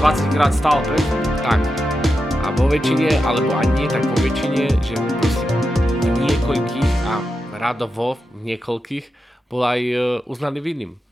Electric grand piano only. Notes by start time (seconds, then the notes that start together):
0.05 G3 A#3 D4 C5
0.71 A3 D4 F4 C5
1.11 A3 D4 F4 C5
1.51 A3 D4 F4 C5
1.77 A3 D4 F4 C5
2.17 A3 D4 F4 D5
2.84 G3 C4 D#4 C5
3.23 G3 C4 D#4 C5
3.63 G3 C4 D#4 C5
3.90 G3 C4 D#4 C5
4.30 G3 C4 D#4 D5
4.96 A#3 C4 F4 C5
5.36 A#3 C4 F4 C5
5.76 A#3 C4 F4 C5
6.02 A#3 C4 F4 C5
6.42 A#3 C4 F4 D5
6.82 D4 F4 A#4 F5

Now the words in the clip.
20 krát stál pred súdom. Tak. A vo väčšine, alebo ani nie, tak vo väčšine, že proste v niekoľkých a radovo v niekoľkých bol aj e, uznaný vinným.